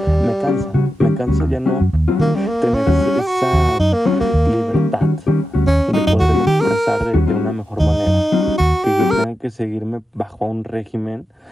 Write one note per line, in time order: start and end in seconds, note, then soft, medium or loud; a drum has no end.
0.00 0.75 G3 medium
0.07 0.19 D#2 medium
0.47 0.60 G3 medium
0.47 0.60 C#4 medium
0.47 0.60 G4 medium
0.60 muted fingered electric bass stroke soft
0.74 0.85 C#3 loud
0.74 0.85 G3 medium
0.74 0.84 C#4 soft
0.74 0.84 F#4 medium
1.00 1.12 D#3 medium
1.00 1.14 G3 medium
1.00 1.13 C#4 medium
1.00 1.13 G4 medium
1.27 1.40 D2 medium
1.27 1.38 G3 medium
1.27 1.37 C#4 medium
1.27 1.37 F#4 soft
1.40 1.52 D#2 loud
1.66 1.80 G3 medium
1.66 1.80 C#4 medium
1.66 1.81 F#4 medium
1.81 1.92 F#2 loud
1.93 2.06 D#2 loud
2.08 2.28 G3 medium
2.08 2.28 C#4 medium
2.08 2.27 F#4 medium
2.19 2.32 D#3 loud
2.19 2.37 A#3 medium
2.35 2.49 G3 medium
2.35 2.45 G3 soft
2.35 2.44 C#4 medium
2.35 2.44 G4 medium
2.47 2.75 A#3 medium
2.73 3.22 C#4 loud
2.73 muted fingered electric bass stroke soft
2.87 2.98 D#2 medium
2.87 2.98 G3 medium
2.87 3.00 C#4 medium
2.87 2.99 F#4 medium
3.00 3.13 G3 medium
3.00 3.14 C#4 medium
3.00 3.14 F#4 medium
3.21 3.29 G4 medium
3.27 3.79 F#4 loud
3.53 3.65 D#2 loud
3.79 3.92 F#2 medium
3.79 3.95 D#4 medium
3.93 4.08 A#3 loud
4.05 4.27 G3 loud
4.05 4.20 C#4 medium
4.05 4.27 C#4 medium
4.05 4.28 F#4 loud
4.20 4.97 A#3 medium
4.20 muted fingered electric bass stroke soft
4.34 4.46 D#2 medium
4.74 4.85 D#3 medium
4.74 4.87 G3 medium
4.74 4.87 C#4 medium
4.74 4.86 G4 medium
5.01 5.12 D#3 medium
5.01 5.11 G3 medium
5.01 5.11 C#4 medium
5.01 5.10 F#4 medium
5.27 5.39 D#3 loud
5.27 5.40 G3 medium
5.27 5.40 C#4 medium
5.27 5.39 G4 medium
5.54 5.65 D2 medium
5.54 5.64 G3 soft
5.54 5.64 C#4 medium
5.54 5.63 F#4 medium
5.67 5.79 D#2 loud
5.67 5.92 C#4 loud
5.93 6.07 G3 medium
5.93 6.07 C#4 medium
5.93 6.06 D#4 medium
5.93 6.08 F#4 loud
6.07 6.18 F#2 medium
6.07 6.13 D#4 medium
6.19 6.32 D#2 loud
6.19 6.44 F#4 medium
6.34 6.47 G3 medium
6.34 6.46 C#4 medium
6.34 6.46 F#4 medium
6.47 6.59 D#3 loud
6.47 6.62 G4 loud
6.60 6.71 G3 medium
6.60 6.71 C#4 medium
6.60 6.70 G4 medium
6.60 7.14 A#4 loud
7.01 muted fingered electric bass stroke soft
7.14 7.25 D#2 medium
7.14 7.25 G3 medium
7.14 7.26 C#4 medium
7.14 7.26 F#4 medium
7.26 7.46 G3 medium
7.26 7.47 C#4 medium
7.26 7.47 F#4 medium
7.79 7.92 D#2 loud
7.79 8.55 D#4 medium
8.07 8.18 F#2 medium
8.32 8.53 G3 medium
8.32 8.53 C#4 medium
8.32 8.54 F#4 medium
8.47 muted fingered electric bass stroke soft
8.58 8.72 D#2 loud
8.58 8.85 F#4 medium
8.84 9.12 G4 loud
8.99 9.20 G3 medium
8.99 9.20 C#4 medium
8.99 9.19 G4 medium
9.11 9.24 A#4 loud
9.11 muted fingered electric bass stroke soft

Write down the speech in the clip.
me cansa. Me cansa ya no tener esa libertad de poderme expresar de, de, una mejor manera. Que yo tenga que seguirme bajo un régimen